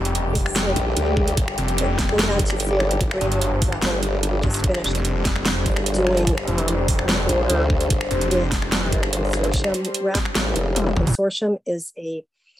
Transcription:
Already playing: F1 G3 D4 G4
0.05 closed hi-hat
0.15 closed hi-hat
0.35 kick, open hi-hat
0.46 finger snap
0.56 snare, closed hi-hat
0.76 A#1, closed hi-hat
0.96 D2, closed hi-hat
1.17 kick
1.28 closed hi-hat
1.37 G1, kick, closed hi-hat
1.48 finger snap
1.58 F1, closed hi-hat
1.68 closed hi-hat
1.78 closed hi-hat
1.99 kick, snare, open hi-hat
2.09 finger snap
2.19 snare, closed hi-hat
2.39 G1, kick, closed hi-hat
2.50 finger snap
2.60 closed hi-hat
2.80 finger snap
2.91 closed hi-hat
3.01 kick, closed hi-hat
3.11 finger snap
3.21 G1, closed hi-hat
3.32 closed hi-hat
3.41 closed hi-hat
3.62 kick, open hi-hat
3.72 finger snap
3.82 G1, snare, closed hi-hat
4.03 closed hi-hat
4.23 closed hi-hat
4.43 G1, kick
4.54 closed hi-hat
4.64 G1 C5, kick, closed hi-hat
4.74 finger snap
4.84 F1, closed hi-hat
4.95 closed hi-hat
5.05 closed hi-hat
5.25 kick, snare, open hi-hat
5.36 finger snap
5.45 snare, closed hi-hat
5.66 G1, kick, closed hi-hat
5.76 finger snap
5.86 closed hi-hat
6.07 finger snap
6.17 closed hi-hat
6.27 kick, closed hi-hat
6.38 finger snap
6.48 F1, closed hi-hat
6.58 closed hi-hat
6.68 closed hi-hat
6.88 kick, open hi-hat
6.99 finger snap
7.09 snare, closed hi-hat
7.29 A#1, closed hi-hat
7.50 D2, closed hi-hat
7.70 kick
7.81 closed hi-hat
7.90 G1, kick, closed hi-hat
8.01 finger snap
8.11 F1, closed hi-hat
8.21 closed hi-hat
8.31 closed hi-hat
8.52 kick, snare, open hi-hat
8.62 finger snap
8.72 snare, closed hi-hat
8.92 G1, kick, closed hi-hat
9.03 finger snap
9.13 closed hi-hat
9.33 finger snap
9.44 closed hi-hat
9.54 kick, closed hi-hat
9.64 finger snap
9.74 closed hi-hat
9.85 closed hi-hat
9.94 closed hi-hat
10.15 kick, snare, open hi-hat
10.25 finger snap
10.35 A1, snare, closed hi-hat
10.56 F1, closed hi-hat
10.76 closed hi-hat, high tom
10.87 high tom
10.97 F1, kick, mid tom
11.07 closed hi-hat, mid tom

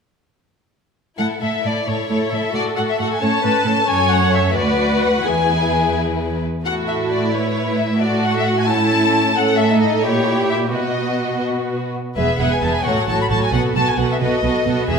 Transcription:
1.18 A2 E4 A4 F#5
1.41 A2 E4 A4 E5
1.64 A2 E4 A4 D5
1.87 A2 E4 A4 C#5
2.09 A2 E4 A4
2.32 A2 E4 A4 E5
2.53 A2 F#4 A4 D5
2.77 A2 F#4 A4 F#5
2.89 E5
2.99 A2 F#4 A4 F#5
3.13 G#5
3.21 A2 C#4 A4 C#5 A5
3.43 A2 C#4 A4 B4
3.66 A2 C#4 A4
3.88 F#2 C#4 A4 C#5 G#5
4.11 F#5
4.34 E5
4.50 E5
4.55 D2 F#4 B4 D5
5.02 F#5
5.25 E2 E4 G#4 B4 G#5
6.65 A2 E4 F#4 A4 F#5
6.88 E5
7.10 D5
7.33 E4 B4 C#5
7.79 E5
8.00 F#4 A4 D5
8.24 F#5
8.36 E5
8.46 F#5
8.59 G#5
8.68 C#4 E4 A4 A5
9.35 A2 C#4 A4 F#5
9.58 E5
9.70 D#4
9.81 D#5
10.03 A#2 E4 G4 C#5
10.50 E5
10.73 B2 B3 F#4 D#5
12.16 E1 E2 B3 G#4 B4 E5
12.39 E1 E2 B3 G#4 B4 E5 F#5
12.52 G#5
12.62 E1 E2 B3 G#4 B4 E5 A5
12.75 G#5
12.84 A1 A2 F#3 F#4 A4 C#5 F#5
13.07 A1 A2 F#3 F#4 A4 C#5 A5
13.21 B5
13.29 A1 A2 F#3 F#4 A4 C#5 A5
13.43 G#5
13.52 B1 B2 B3 F#4 A4 B4 F#5
13.75 B1 B2 B3 F#4 A4 B4 A5
13.89 G#5
13.97 B1 B2 B3 F#4 A4 B4 F#5
14.12 E5
14.20 B1 B2 B3 F#4 A4 B4 D#5
14.43 B1 B2 B3 F#4 A4 B4
14.65 B1 B2 B3 F#4 A4 B4
14.88 E1 E2 B3 G#4 B4 E5

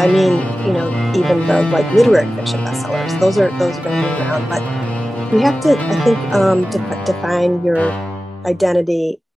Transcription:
Already playing: G2 D3 E4
0.08 D3 D4
0.25 C3 C4
0.41 A#2 A#3
0.56 A#2 A#3
0.73 C3 C4
0.89 A#2 A#3
1.07 C4
1.22 D3 D4
1.37 E3 E4
1.71 D3
1.87 C3 C4
2.04 A#2 A#3
2.08 C3
2.13 A#2
2.20 A2 A3
2.38 A#2 A#3
2.71 C3 C4
2.86 D3 D4
3.03 E3 E4
3.20 A#2
3.35 C3 C4
3.52 C3
3.68 D3 D4
3.82 G2 D3 E3 E4
4.00 D3
4.17 C3
4.33 A#2 A#3
4.48 A#2 A#3
4.65 C3
4.81 A#2 A#3
5.13 A#2 A#3
5.31 C3 C4
5.49 C3
5.64 D3
5.78 E3 E4
5.82 E3
5.96 D3 D4
6.14 C3 C4
6.29 A#2 A#3
6.46 A#2 A#3
6.63 A2 A3
6.78 G2 G3
7.75 G2 G3

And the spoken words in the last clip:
I mean, you know, even the like literary fiction bestsellers. Those are those are going to be around, but you have to, I think, um, def- define your identity